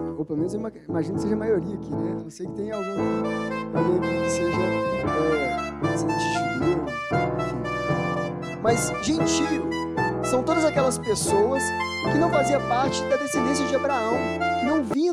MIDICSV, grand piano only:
0, 0, Header, 1, 2, 480
1, 0, Start_track
1, 0, Key_signature, 0, "minor"
1, 0, Tempo, 519031
1, 819, Time_signature, 4, 2, 24, 8
1, 13814, End_track
2, 0, Start_track
2, 0, Title_t, "Grand piano"
2, 0, Program_c, 0, 0
2, 344, Note_on_c, 0, 52, 45
2, 349, Note_on_c, 0, 35, 50
2, 350, Note_on_c, 0, 47, 52
2, 350, Note_on_c, 0, 59, 42
2, 352, Note_on_c, 0, 62, 39
2, 354, Note_on_c, 0, 68, 49
2, 544, Note_off_c, 0, 52, 0
2, 546, Note_off_c, 0, 35, 0
2, 547, Note_off_c, 0, 47, 0
2, 547, Note_off_c, 0, 59, 0
2, 548, Note_off_c, 0, 62, 0
2, 549, Note_off_c, 0, 68, 0
2, 821, Note_on_c, 0, 52, 44
2, 822, Note_on_c, 0, 33, 55
2, 824, Note_on_c, 0, 45, 57
2, 824, Note_on_c, 0, 57, 43
2, 825, Note_on_c, 0, 61, 43
2, 828, Note_on_c, 0, 69, 51
2, 1021, Note_off_c, 0, 52, 0
2, 1022, Note_off_c, 0, 33, 0
2, 1023, Note_off_c, 0, 45, 0
2, 1023, Note_off_c, 0, 57, 0
2, 1023, Note_off_c, 0, 61, 0
2, 1025, Note_off_c, 0, 69, 0
2, 1041, Note_on_c, 0, 52, 63
2, 1055, Note_on_c, 0, 57, 58
2, 1057, Note_on_c, 0, 28, 72
2, 1061, Note_on_c, 0, 40, 71
2, 1064, Note_on_c, 0, 61, 58
2, 1078, Note_on_c, 0, 69, 68
2, 1734, Note_off_c, 0, 52, 0
2, 1741, Note_off_c, 0, 57, 0
2, 1742, Note_off_c, 0, 28, 0
2, 1744, Note_off_c, 0, 40, 0
2, 1746, Note_off_c, 0, 61, 0
2, 1753, Note_off_c, 0, 69, 0
2, 1773, Note_on_c, 0, 52, 57
2, 1774, Note_on_c, 0, 33, 71
2, 1777, Note_on_c, 0, 45, 66
2, 1778, Note_on_c, 0, 61, 52
2, 1779, Note_on_c, 0, 57, 54
2, 1780, Note_on_c, 0, 69, 64
2, 1980, Note_off_c, 0, 52, 0
2, 1981, Note_off_c, 0, 33, 0
2, 1982, Note_off_c, 0, 45, 0
2, 1983, Note_off_c, 0, 57, 0
2, 1983, Note_off_c, 0, 61, 0
2, 1984, Note_off_c, 0, 69, 0
2, 2263, Note_on_c, 0, 52, 42
2, 2263, Note_on_c, 0, 57, 38
2, 2267, Note_on_c, 0, 61, 35
2, 2268, Note_on_c, 0, 40, 47
2, 2268, Note_on_c, 0, 69, 46
2, 2269, Note_on_c, 0, 28, 45
2, 2469, Note_off_c, 0, 52, 0
2, 2469, Note_off_c, 0, 57, 0
2, 2471, Note_off_c, 0, 61, 0
2, 2472, Note_off_c, 0, 28, 0
2, 2472, Note_off_c, 0, 40, 0
2, 2472, Note_off_c, 0, 69, 0
2, 2736, Note_on_c, 0, 52, 76
2, 2747, Note_on_c, 0, 57, 71
2, 2754, Note_on_c, 0, 45, 87
2, 2756, Note_on_c, 0, 33, 91
2, 2760, Note_on_c, 0, 60, 76
2, 2770, Note_on_c, 0, 69, 88
2, 3431, Note_off_c, 0, 52, 0
2, 3437, Note_off_c, 0, 57, 0
2, 3440, Note_off_c, 0, 45, 0
2, 3441, Note_off_c, 0, 33, 0
2, 3443, Note_off_c, 0, 60, 0
2, 3448, Note_off_c, 0, 69, 0
2, 3452, Note_on_c, 0, 52, 78
2, 3463, Note_on_c, 0, 57, 69
2, 3470, Note_on_c, 0, 28, 84
2, 3470, Note_on_c, 0, 40, 89
2, 3479, Note_on_c, 0, 60, 70
2, 3487, Note_on_c, 0, 69, 83
2, 4148, Note_off_c, 0, 52, 0
2, 4153, Note_off_c, 0, 57, 0
2, 4156, Note_off_c, 0, 40, 0
2, 4157, Note_off_c, 0, 28, 0
2, 4161, Note_off_c, 0, 60, 0
2, 4165, Note_off_c, 0, 69, 0
2, 4184, Note_on_c, 0, 52, 74
2, 4187, Note_on_c, 0, 33, 79
2, 4187, Note_on_c, 0, 57, 68
2, 4190, Note_on_c, 0, 45, 91
2, 4193, Note_on_c, 0, 60, 64
2, 4194, Note_on_c, 0, 69, 84
2, 4391, Note_off_c, 0, 52, 0
2, 4393, Note_off_c, 0, 33, 0
2, 4393, Note_off_c, 0, 57, 0
2, 4394, Note_off_c, 0, 45, 0
2, 4396, Note_off_c, 0, 60, 0
2, 4396, Note_off_c, 0, 69, 0
2, 4493, Note_on_c, 0, 35, 49
2, 4553, Note_on_c, 0, 36, 65
2, 4554, Note_off_c, 0, 35, 0
2, 4611, Note_on_c, 0, 37, 72
2, 4614, Note_off_c, 0, 36, 0
2, 4654, Note_on_c, 0, 50, 99
2, 4664, Note_on_c, 0, 53, 70
2, 4667, Note_on_c, 0, 38, 93
2, 4673, Note_off_c, 0, 37, 0
2, 4677, Note_on_c, 0, 57, 76
2, 4689, Note_on_c, 0, 65, 86
2, 5351, Note_off_c, 0, 53, 0
2, 5352, Note_off_c, 0, 38, 0
2, 5354, Note_off_c, 0, 50, 0
2, 5357, Note_off_c, 0, 57, 0
2, 5363, Note_off_c, 0, 65, 0
2, 5368, Note_on_c, 0, 50, 77
2, 5381, Note_on_c, 0, 53, 69
2, 5388, Note_on_c, 0, 33, 94
2, 5390, Note_on_c, 0, 45, 93
2, 5394, Note_on_c, 0, 57, 73
2, 5408, Note_on_c, 0, 65, 81
2, 6061, Note_off_c, 0, 50, 0
2, 6068, Note_off_c, 0, 53, 0
2, 6071, Note_off_c, 0, 33, 0
2, 6072, Note_off_c, 0, 45, 0
2, 6074, Note_off_c, 0, 57, 0
2, 6081, Note_off_c, 0, 65, 0
2, 6107, Note_on_c, 0, 50, 89
2, 6110, Note_on_c, 0, 53, 73
2, 6111, Note_on_c, 0, 57, 69
2, 6113, Note_on_c, 0, 38, 89
2, 6115, Note_on_c, 0, 65, 83
2, 6310, Note_off_c, 0, 53, 0
2, 6311, Note_off_c, 0, 50, 0
2, 6311, Note_off_c, 0, 57, 0
2, 6312, Note_off_c, 0, 38, 0
2, 6313, Note_off_c, 0, 65, 0
2, 6572, Note_on_c, 0, 50, 82
2, 6579, Note_on_c, 0, 53, 77
2, 6588, Note_on_c, 0, 35, 94
2, 6589, Note_on_c, 0, 47, 96
2, 6597, Note_on_c, 0, 59, 77
2, 6606, Note_on_c, 0, 65, 89
2, 7260, Note_off_c, 0, 50, 0
2, 7264, Note_off_c, 0, 53, 0
2, 7268, Note_off_c, 0, 35, 0
2, 7269, Note_off_c, 0, 47, 0
2, 7273, Note_off_c, 0, 59, 0
2, 7277, Note_off_c, 0, 65, 0
2, 7286, Note_on_c, 0, 50, 76
2, 7294, Note_on_c, 0, 53, 70
2, 7302, Note_on_c, 0, 29, 93
2, 7303, Note_on_c, 0, 41, 92
2, 7308, Note_on_c, 0, 59, 74
2, 7321, Note_on_c, 0, 65, 92
2, 7977, Note_off_c, 0, 50, 0
2, 7982, Note_off_c, 0, 53, 0
2, 7985, Note_off_c, 0, 29, 0
2, 7986, Note_off_c, 0, 41, 0
2, 7989, Note_off_c, 0, 59, 0
2, 7995, Note_off_c, 0, 65, 0
2, 8019, Note_on_c, 0, 50, 75
2, 8019, Note_on_c, 0, 53, 69
2, 8023, Note_on_c, 0, 35, 87
2, 8025, Note_on_c, 0, 59, 70
2, 8026, Note_on_c, 0, 47, 82
2, 8028, Note_on_c, 0, 65, 87
2, 8222, Note_off_c, 0, 50, 0
2, 8222, Note_off_c, 0, 53, 0
2, 8224, Note_off_c, 0, 35, 0
2, 8225, Note_off_c, 0, 59, 0
2, 8226, Note_off_c, 0, 47, 0
2, 8227, Note_off_c, 0, 65, 0
2, 8329, Note_on_c, 0, 37, 54
2, 8383, Note_on_c, 0, 38, 63
2, 8385, Note_off_c, 0, 37, 0
2, 8443, Note_off_c, 0, 38, 0
2, 8444, Note_on_c, 0, 39, 78
2, 8487, Note_on_c, 0, 52, 97
2, 8501, Note_on_c, 0, 56, 75
2, 8503, Note_off_c, 0, 39, 0
2, 8509, Note_on_c, 0, 40, 99
2, 8512, Note_on_c, 0, 59, 74
2, 8523, Note_on_c, 0, 68, 91
2, 9186, Note_off_c, 0, 56, 0
2, 9188, Note_off_c, 0, 52, 0
2, 9190, Note_off_c, 0, 40, 0
2, 9191, Note_off_c, 0, 59, 0
2, 9197, Note_off_c, 0, 68, 0
2, 9207, Note_on_c, 0, 52, 78
2, 9220, Note_on_c, 0, 56, 72
2, 9225, Note_on_c, 0, 35, 91
2, 9226, Note_on_c, 0, 47, 89
2, 9230, Note_on_c, 0, 59, 73
2, 9244, Note_on_c, 0, 68, 78
2, 9904, Note_off_c, 0, 52, 0
2, 9911, Note_off_c, 0, 56, 0
2, 9913, Note_off_c, 0, 35, 0
2, 9914, Note_off_c, 0, 47, 0
2, 9916, Note_off_c, 0, 59, 0
2, 9923, Note_off_c, 0, 68, 0
2, 9946, Note_on_c, 0, 52, 77
2, 9948, Note_on_c, 0, 40, 79
2, 9949, Note_on_c, 0, 56, 65
2, 9951, Note_on_c, 0, 68, 82
2, 9952, Note_on_c, 0, 59, 66
2, 10151, Note_off_c, 0, 40, 0
2, 10152, Note_off_c, 0, 56, 0
2, 10153, Note_off_c, 0, 52, 0
2, 10153, Note_off_c, 0, 59, 0
2, 10153, Note_off_c, 0, 68, 0
2, 10245, Note_on_c, 0, 38, 53
2, 10308, Note_off_c, 0, 38, 0
2, 10308, Note_on_c, 0, 39, 64
2, 10367, Note_on_c, 0, 40, 73
2, 10370, Note_off_c, 0, 39, 0
2, 10408, Note_on_c, 0, 53, 94
2, 10420, Note_on_c, 0, 57, 67
2, 10424, Note_on_c, 0, 41, 92
2, 10429, Note_off_c, 0, 40, 0
2, 10429, Note_on_c, 0, 60, 72
2, 10447, Note_on_c, 0, 69, 88
2, 11109, Note_off_c, 0, 53, 0
2, 11110, Note_off_c, 0, 57, 0
2, 11111, Note_off_c, 0, 41, 0
2, 11114, Note_off_c, 0, 60, 0
2, 11123, Note_off_c, 0, 69, 0
2, 11123, Note_on_c, 0, 53, 74
2, 11136, Note_on_c, 0, 57, 70
2, 11140, Note_on_c, 0, 36, 93
2, 11141, Note_on_c, 0, 48, 89
2, 11151, Note_on_c, 0, 60, 69
2, 11161, Note_on_c, 0, 69, 83
2, 11823, Note_off_c, 0, 53, 0
2, 11830, Note_off_c, 0, 57, 0
2, 11832, Note_off_c, 0, 36, 0
2, 11832, Note_off_c, 0, 48, 0
2, 11837, Note_off_c, 0, 60, 0
2, 11842, Note_off_c, 0, 69, 0
2, 11870, Note_on_c, 0, 53, 83
2, 11875, Note_on_c, 0, 41, 81
2, 11875, Note_on_c, 0, 57, 68
2, 11877, Note_on_c, 0, 69, 81
2, 11880, Note_on_c, 0, 60, 65
2, 12075, Note_off_c, 0, 53, 0
2, 12076, Note_off_c, 0, 41, 0
2, 12076, Note_off_c, 0, 57, 0
2, 12077, Note_off_c, 0, 69, 0
2, 12078, Note_off_c, 0, 60, 0
2, 12334, Note_on_c, 0, 53, 77
2, 12345, Note_on_c, 0, 62, 75
2, 12347, Note_off_c, 0, 53, 0
2, 12354, Note_on_c, 0, 41, 89
2, 12355, Note_on_c, 0, 53, 93
2, 12358, Note_on_c, 0, 64, 71
2, 12367, Note_on_c, 0, 69, 94
2, 13030, Note_off_c, 0, 62, 0
2, 13034, Note_off_c, 0, 41, 0
2, 13035, Note_off_c, 0, 53, 0
2, 13036, Note_off_c, 0, 64, 0
2, 13041, Note_off_c, 0, 69, 0
2, 13053, Note_on_c, 0, 53, 89
2, 13065, Note_on_c, 0, 62, 67
2, 13073, Note_on_c, 0, 41, 96
2, 13075, Note_on_c, 0, 64, 73
2, 13088, Note_on_c, 0, 69, 93
2, 13747, Note_off_c, 0, 62, 0
2, 13748, Note_off_c, 0, 53, 0
2, 13751, Note_off_c, 0, 41, 0
2, 13752, Note_off_c, 0, 64, 0
2, 13758, Note_off_c, 0, 69, 0
2, 13783, Note_on_c, 0, 62, 74
2, 13783, Note_on_c, 0, 64, 72
2, 13785, Note_on_c, 0, 53, 94
2, 13814, Note_off_c, 0, 53, 0
2, 13814, Note_off_c, 0, 62, 0
2, 13814, Note_off_c, 0, 64, 0
2, 13814, End_track
0, 0, End_of_file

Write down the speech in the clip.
ou pelo menos eu imagino que seja a maioria aqui, né? Não sei que tenha algum aqui, alguém aqui que seja é, descendente de judeu, enfim. Mas gentio são todas aquelas pessoas que não faziam parte da descendência de Abraão, que não vinham